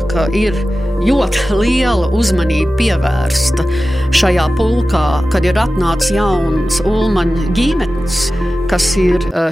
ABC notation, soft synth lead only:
X:1
M:4/4
L:1/16
Q:"Swing 16ths" 1/4=129
K:Cdor
V:1 name="Soft synth lead"
z2 F2 z4 F2 z4 F2 | z3 c2 z G2 z6 F2 | z3 F2 z F3 z6 z | z3 c2 z G2 F F z2 F2 z2 |
z2 F2 z4 F2 z4 F2 |]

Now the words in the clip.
ka ir ļoti liela uzmanība pievērsta šajā pulkā, kad ir atnācis jauns Ulmaņa ģimenes kas ir e,